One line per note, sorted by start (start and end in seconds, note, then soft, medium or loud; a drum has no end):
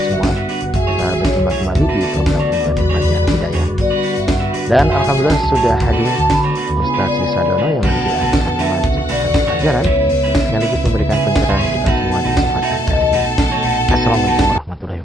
0.00 0.70 D3 medium
0.00 0.71 G3 medium
0.00 0.72 G3 medium
0.00 0.71 B3 medium
0.00 0.73 B3 medium
0.00 0.47 F#4 medium
0.00 0.72 F#4 medium
0.00 0.12 D5 medium
0.00 0.47 F#5 medium
0.00 0.72 F#5 medium
0.11 0.21 G1 medium
0.11 0.24 E5 medium
0.11 muted clean electric guitar stroke soft
0.11 closed hi-hat soft
0.23 0.44 G2 medium
0.23 0.76 F#5 medium
0.23 muted clean electric guitar stroke soft
0.23 kick loud
0.23 snare loud
0.23 closed hi-hat medium
0.36 0.47 D4 medium
0.36 0.47 F#4 soft
0.36 0.47 B4 medium
0.36 0.47 E5 medium
0.49 0.62 D4 medium
0.49 0.62 F#4 medium
0.49 0.61 B4 medium
0.49 0.61 D5 medium
0.49 open hi-hat medium
0.61 0.72 G1 medium
0.61 muted clean electric guitar stroke soft
0.61 closed hi-hat medium
0.73 0.94 F#1 medium
0.73 1.73 E3 medium
0.73 1.74 F#3 medium
0.73 1.73 G#3 medium
0.73 1.74 A3 medium
0.73 1.74 F#4 medium
0.73 1.48 G#4 medium
0.73 1.74 G#4 medium
0.73 1.74 E5 medium
0.73 1.27 E5 medium
0.73 1.48 G#5 medium
0.73 muted clean electric guitar stroke soft
0.73 kick loud
0.73 closed hi-hat medium
0.87 0.99 A3 medium
0.87 1.00 E4 medium
0.87 1.00 G#4 medium
0.87 1.00 C#5 medium
0.99 1.20 A1 medium
0.99 muted clean electric guitar stroke soft
0.99 open hi-hat medium
1.13 muted clean electric guitar stroke soft
1.13 closed hi-hat soft
1.25 1.57 C#5 medium
1.25 muted clean electric guitar stroke soft
1.25 kick loud
1.25 snare loud
1.25 closed hi-hat medium
1.38 1.48 C#2 medium
1.38 muted clean electric guitar stroke soft
1.50 1.63 C2 medium
1.50 1.64 A3 medium
1.50 1.63 E4 medium
1.50 1.63 G#4 medium
1.50 1.62 C#5 medium
1.50 open hi-hat medium
1.57 1.63 F#5 medium
1.63 1.73 C#2 medium
1.63 2.16 E5 medium
1.63 muted clean electric guitar stroke soft
1.63 closed hi-hat soft
1.74 1.86 D2 loud
1.74 2.74 D3 medium
1.74 2.75 A3 medium
1.74 2.76 B3 medium
1.74 2.75 B3 medium
1.74 3.76 F#4 medium
1.74 2.75 F#4 medium
1.74 2.49 A4 medium
1.74 2.75 D5 medium
1.74 2.49 A5 medium
1.74 muted clean electric guitar stroke soft
1.74 kick loud
1.74 closed hi-hat medium
1.89 2.00 A3 medium
1.89 2.00 D4 medium
1.89 2.01 F#4 medium
1.89 2.02 B4 medium
2.01 2.11 A3 medium
2.01 2.12 D4 medium
2.01 2.12 F#4 medium
2.01 2.12 B4 medium
2.01 open hi-hat medium
2.14 2.24 D2 medium
2.14 2.26 D5 medium
2.14 muted clean electric guitar stroke soft
2.14 closed hi-hat soft
2.26 2.47 D3 loud
2.26 3.50 D5 medium
2.26 muted clean electric guitar stroke soft
2.26 kick loud
2.26 snare loud
2.26 closed hi-hat medium
2.40 2.50 A3 soft
2.40 2.50 D4 medium
2.40 2.50 F#4 soft
2.40 2.50 C#5 medium
2.52 2.65 A3 loud
2.52 2.64 D4 medium
2.52 2.64 F#4 loud
2.52 2.63 B4 medium
2.52 open hi-hat medium
2.64 2.74 D2 medium
2.64 muted clean electric guitar stroke soft
2.64 closed hi-hat soft
2.75 2.97 E2 medium
2.75 3.76 C#3 medium
2.75 3.75 D3 medium
2.75 3.76 G#3 medium
2.75 3.77 G#3 medium
2.75 3.77 F#4 medium
2.75 3.77 B4 medium
2.75 3.51 B4 medium
2.75 3.77 D5 medium
2.75 3.51 B5 loud
2.75 muted clean electric guitar stroke soft
2.75 kick medium
2.75 closed hi-hat medium
2.90 3.02 D4 medium
2.90 3.03 F#4 medium
2.90 3.03 G#4 medium
2.90 3.03 C#5 medium
3.02 3.23 E2 loud
3.02 muted clean electric guitar stroke soft
3.02 open hi-hat medium
3.16 muted clean electric guitar stroke soft
3.16 closed hi-hat soft
3.27 3.38 E3 loud
3.27 muted clean electric guitar stroke soft
3.27 kick loud
3.27 snare loud
3.27 closed hi-hat medium
3.41 muted clean electric guitar stroke soft
3.52 3.63 E2 medium
3.52 3.67 D4 medium
3.52 3.65 F#4 medium
3.52 3.65 G#4 medium
3.52 3.65 C#5 medium
3.52 open hi-hat medium
3.65 3.76 F#1 medium
3.65 muted clean electric guitar stroke soft
3.65 closed hi-hat soft
3.77 3.88 G1 loud
3.77 4.77 D3 medium
3.77 4.77 G3 medium
3.77 4.79 G3 medium
3.77 4.78 B3 medium
3.77 4.78 F#4 medium
3.77 4.53 F#4 medium
3.77 4.78 F#4 medium
3.77 4.78 B4 medium
3.77 4.53 F#5 medium
3.77 muted clean electric guitar stroke soft
3.77 kick loud
3.77 closed hi-hat medium
3.81 4.18 D5 medium
3.91 4.02 D4 medium
3.91 4.03 F#4 medium
3.91 4.03 B4 medium
3.91 4.03 D5 medium
4.03 4.14 D4 medium
4.03 4.14 F#4 medium
4.03 4.14 B4 medium
4.03 4.14 D5 medium
4.03 open hi-hat medium
4.15 4.27 G1 medium
4.15 4.30 E5 medium
4.15 muted clean electric guitar stroke soft
4.15 closed hi-hat soft
4.28 4.49 G2 loud
4.28 4.82 F#5 medium
4.28 muted clean electric guitar stroke soft
4.28 kick loud
4.28 snare loud
4.28 closed hi-hat medium
4.40 4.52 D4 medium
4.40 4.52 F#4 medium
4.40 4.52 B4 medium
4.40 4.51 E5 medium
4.53 4.67 D4 medium
4.53 4.65 F#4 medium
4.53 4.65 B4 medium
4.53 4.65 D5 medium
4.53 open hi-hat medium
4.66 4.77 G1 medium
4.66 muted clean electric guitar stroke soft
4.66 closed hi-hat medium
4.78 5.00 F#1 loud
4.78 5.78 E3 medium
4.78 5.79 F#3 medium
4.78 5.78 G#3 medium
4.78 5.79 A3 medium
4.78 5.79 F#4 medium
4.78 5.54 G#4 medium
4.78 5.79 E5 medium
4.78 5.32 E5 medium
4.78 5.54 G#5 loud
4.78 muted clean electric guitar stroke medium
4.78 kick loud
4.78 closed hi-hat medium
4.91 5.04 A3 medium
4.91 5.04 E4 medium
4.91 5.04 G#4 medium
4.91 5.05 C#5 medium
5.04 5.26 A1 medium
5.04 muted clean electric guitar stroke soft
5.04 open hi-hat medium
5.18 muted clean electric guitar stroke soft
5.18 closed hi-hat soft
5.30 5.70 A5 medium
5.30 muted clean electric guitar stroke soft
5.30 kick loud
5.30 snare loud
5.30 closed hi-hat medium
5.43 5.53 C#2 medium
5.43 muted clean electric guitar stroke soft
5.55 5.66 C2 loud
5.55 5.69 A3 medium
5.55 5.68 E4 medium
5.55 5.68 G#4 medium
5.55 5.68 C#5 medium
5.55 open hi-hat medium
5.68 5.81 C#2 medium
5.68 6.21 F#5 medium
5.68 muted clean electric guitar stroke soft
5.68 closed hi-hat soft
5.79 5.91 D2 loud
5.79 6.79 D3 medium
5.79 6.79 A3 medium
5.79 6.80 B3 medium
5.79 7.81 B3 medium
5.79 5.87 F4 medium
5.79 6.81 F#4 medium
5.79 6.55 A4 medium
5.79 6.81 D5 medium
5.79 6.55 A5 medium
5.79 muted clean electric guitar stroke soft
5.79 kick loud
5.79 closed hi-hat medium
5.88 6.83 F#4 medium
5.93 6.05 A3 medium
5.93 6.05 D4 medium
5.93 6.06 F#4 medium
5.93 6.07 B4 medium
6.05 6.17 A3 medium
6.05 6.17 D4 medium
6.05 6.17 F#4 medium
6.05 6.17 B4 medium
6.05 open hi-hat medium
6.18 6.29 D2 loud
6.18 6.32 A5 loud
6.18 muted clean electric guitar stroke soft
6.18 closed hi-hat soft
6.30 6.52 D3 medium
6.30 7.54 B5 medium
6.30 muted clean electric guitar stroke soft
6.30 kick loud
6.30 snare loud
6.30 closed hi-hat medium
6.44 6.55 A3 medium
6.44 6.55 D4 medium
6.44 6.55 F#4 medium
6.44 6.54 C#5 medium
6.55 6.70 A3 loud
6.55 6.69 D4 medium
6.55 6.69 F#4 medium
6.55 6.68 B4 loud
6.55 open hi-hat medium
6.68 6.79 D2 medium
6.68 muted clean electric guitar stroke soft
6.68 closed hi-hat medium
6.81 7.80 C#3 medium
6.81 7.81 G#3 medium
6.81 7.81 B3 medium
6.81 7.82 C#4 medium
6.81 6.89 D4 medium
6.81 7.82 F4 medium
6.81 7.56 G#4 medium
6.81 7.57 G#5 medium
6.81 muted clean electric guitar stroke soft
6.90 7.85 F4 medium
6.90 7.07 B4 loud
6.95 7.06 G#3 medium
6.95 7.07 C#4 medium
6.95 7.07 F4 medium
7.07 7.79 D5 medium
7.07 muted clean electric guitar stroke soft
7.20 muted clean electric guitar stroke soft
7.33 muted clean electric guitar stroke soft
7.46 muted clean electric guitar stroke soft
7.58 7.71 G#3 medium
7.58 7.71 C#4 medium
7.58 7.71 F4 medium
7.58 7.70 B4 medium
7.72 muted clean electric guitar stroke medium
7.82 8.04 B1 loud
7.82 9.82 D3 medium
7.82 9.80 A3 medium
7.82 8.07 A3 medium
7.82 11.82 B3 medium
7.82 9.81 B3 medium
7.82 9.81 D4 medium
7.82 8.07 D4 medium
7.82 9.82 F#4 medium
7.82 8.07 F#4 medium
7.82 9.82 A4 medium
7.82 8.82 A4 medium
7.82 9.82 B4 medium
7.82 8.07 B4 medium
7.82 8.08 F#5 loud
7.82 8.82 A5 medium
7.82 kick loud
7.82 crash loud
8.08 8.61 F#5 medium
8.08 muted clean electric guitar stroke soft
8.08 open hi-hat medium
8.21 8.31 B1 loud
8.21 8.32 A3 soft
8.21 8.32 D4 soft
8.21 8.32 F#4 medium
8.21 8.32 B4 medium
8.33 8.54 A1 loud
8.33 kick loud
8.33 snare loud
8.33 closed hi-hat medium
8.46 muted clean electric guitar stroke soft
8.59 8.72 A3 medium
8.59 8.72 D4 loud
8.59 8.71 F#4 loud
8.59 8.71 B4 loud
8.59 9.11 E5 medium
8.59 open hi-hat medium
8.72 muted clean electric guitar stroke medium
8.84 9.04 C#2 medium
8.84 9.83 F#4 medium
8.84 9.83 F#5 medium
8.84 kick loud
8.84 closed hi-hat medium
8.97 muted clean electric guitar stroke soft
9.09 9.30 B1 medium
9.09 9.23 A3 medium
9.09 9.22 D4 medium
9.09 9.22 F#4 medium
9.09 9.21 B4 loud
9.09 9.57 D5 medium
9.09 open hi-hat medium
9.23 muted clean electric guitar stroke soft
9.34 9.55 A1 medium
9.34 muted clean electric guitar stroke medium
9.34 kick loud
9.34 snare loud
9.34 closed hi-hat medium
9.47 9.59 A3 medium
9.47 9.59 D4 medium
9.47 9.60 F#4 medium
9.47 9.61 C#5 medium
9.59 9.80 C2 loud
9.59 9.71 A3 medium
9.59 9.71 D4 medium
9.59 9.71 F#4 medium
9.59 9.71 B4 medium
9.59 9.85 C#5 medium
9.59 open hi-hat medium
9.83 10.05 C#2 loud
9.83 11.85 C#3 medium
9.83 11.57 G#3 medium
9.83 10.09 G#3 medium
9.83 11.58 B3 medium
9.83 11.58 C#4 medium
9.83 10.09 C#4 medium
9.83 11.85 E4 medium
9.83 11.58 E4 medium
9.83 11.09 E4 medium
9.83 10.09 E4 loud
9.83 11.59 B4 medium
9.83 10.09 B4 loud
9.83 10.38 C#5 medium
9.83 11.09 E5 medium
9.83 kick loud
9.83 closed hi-hat medium
10.09 10.31 C#2 loud
10.09 muted clean electric guitar stroke soft
10.09 open hi-hat medium
10.24 10.34 G#3 medium
10.24 10.34 C#4 medium
10.24 10.34 E4 medium
10.24 10.34 B4 medium
10.35 11.11 E5 loud
10.35 muted fingered electric bass stroke medium
10.35 kick loud
10.35 snare loud
10.35 closed hi-hat medium
10.48 10.58 C#3 loud
10.48 muted clean electric guitar stroke medium
10.60 10.74 G#3 medium
10.60 10.74 C#4 medium
10.60 10.73 E4 medium
10.60 10.73 B4 medium
10.60 open hi-hat medium
10.74 10.84 C#2 medium
10.74 muted clean electric guitar stroke soft
10.86 kick loud
10.86 closed hi-hat medium
10.99 11.09 C#2 loud
10.99 muted clean electric guitar stroke medium
11.10 11.32 C#3 loud
11.10 11.25 G#3 medium
11.10 11.24 C#4 medium
11.10 11.24 E4 medium
11.10 11.85 G#4 medium
11.10 11.24 B4 loud
11.10 11.90 E5 loud
11.10 11.85 G#5 medium
11.10 open hi-hat medium
11.25 muted clean electric guitar stroke soft
11.36 muted clean electric guitar stroke soft
11.36 kick loud
11.36 snare loud
11.36 closed hi-hat medium
11.49 11.59 C#2 medium
11.49 11.61 G#3 medium
11.49 11.61 C#4 medium
11.49 11.62 E4 medium
11.49 11.63 C#5 loud
11.61 11.75 A1 loud
11.61 11.87 G#3 medium
11.61 11.72 G#3 medium
11.61 11.85 B3 soft
11.61 11.87 C#4 soft
11.61 11.73 C#4 medium
11.61 11.87 E4 soft
11.61 11.73 E4 medium
11.61 11.87 B4 medium
11.61 11.73 B4 medium
11.61 open hi-hat medium
11.75 11.85 A#1 loud
11.75 muted clean electric guitar stroke soft
11.86 12.07 B1 loud
11.86 14.58 B2 medium
11.86 13.84 A3 medium
11.86 12.10 A3 medium
11.86 13.87 A3 medium
11.86 13.85 B3 medium
11.86 12.10 D#4 medium
11.86 14.58 D#4 medium
11.86 13.85 D#4 medium
11.86 12.10 F#4 medium
11.86 13.85 F#4 medium
11.86 14.58 A4 medium
11.86 11.94 A#4 medium
11.86 12.10 B4 loud
11.86 12.13 F#5 loud
11.86 14.58 A5 loud
11.86 kick loud
11.86 closed hi-hat medium
11.95 13.89 B4 medium
12.12 12.57 F#5 loud
12.12 muted clean electric guitar stroke medium
12.12 open hi-hat medium
12.25 12.38 B1 loud
12.25 12.36 A3 soft
12.25 12.36 D#4 medium
12.25 12.36 F#4 medium
12.25 12.35 B4 medium
12.37 12.58 A1 loud
12.37 kick loud
12.37 snare loud
12.37 closed hi-hat medium
12.50 muted clean electric guitar stroke soft
12.58 12.63 F#5 medium
12.62 12.76 A3 medium
12.62 12.75 D#4 medium
12.62 12.75 F#4 loud
12.62 12.74 B4 medium
12.62 12.87 E5 medium
12.62 open hi-hat medium
12.75 muted clean electric guitar stroke soft
12.88 13.13 C#2 loud
12.88 13.15 D#5 loud
12.88 kick medium
12.88 closed hi-hat medium
13.00 muted clean electric guitar stroke soft
13.13 13.34 B1 medium
13.13 13.27 A3 medium
13.13 13.26 D#4 medium
13.13 13.26 F#4 loud
13.13 13.25 B4 loud
13.13 13.64 F#5 loud
13.13 open hi-hat medium
13.26 muted clean electric guitar stroke soft
13.38 13.59 A1 medium
13.38 muted clean electric guitar stroke soft
13.38 kick loud
13.38 snare loud
13.38 closed hi-hat medium
13.52 13.63 A3 medium
13.52 13.64 D#4 medium
13.52 13.64 F#4 medium
13.52 13.65 C#5 medium
13.63 13.84 A#1 medium
13.63 13.74 A3 medium
13.63 13.75 D#4 medium
13.63 13.75 F#4 medium
13.63 13.75 B4 medium
13.63 13.90 F#5 loud
13.63 open hi-hat medium
13.77 muted clean electric guitar stroke medium
13.87 14.09 B1 loud
13.87 14.58 A3 medium
13.87 14.12 A3 medium
13.87 14.58 B3 medium
13.87 14.58 D#4 medium
13.87 14.13 D#4 medium
13.87 14.58 F#4 medium
13.87 14.13 F#4 medium
13.87 14.58 B4 medium
13.87 14.42 F#5 loud
13.87 kick loud
13.87 closed hi-hat medium
13.91 14.13 B4 medium
14.14 14.34 B1 loud
14.14 muted clean electric guitar stroke soft
14.14 open hi-hat medium
14.27 14.38 A3 medium
14.27 14.38 D#4 medium
14.27 14.38 F#4 medium
14.27 14.37 B4 medium
14.39 14.58 A5 loud
14.39 muted fingered electric bass stroke soft
14.39 kick loud
14.39 snare loud
14.39 closed hi-hat medium
14.52 14.58 B2 loud
14.52 muted clean electric guitar stroke soft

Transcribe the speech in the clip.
semua. Kita berjumpa kembali di program unggulan Fajar Hidayah. Dan Alhamdulillah sudah hadir Ustadz Sri Sadono yang nanti akan melanjutkan pelajaran Sekaligus memberikan pencerahan kita semua di kesempatan kali ini Assalamualaikum warahmatullahi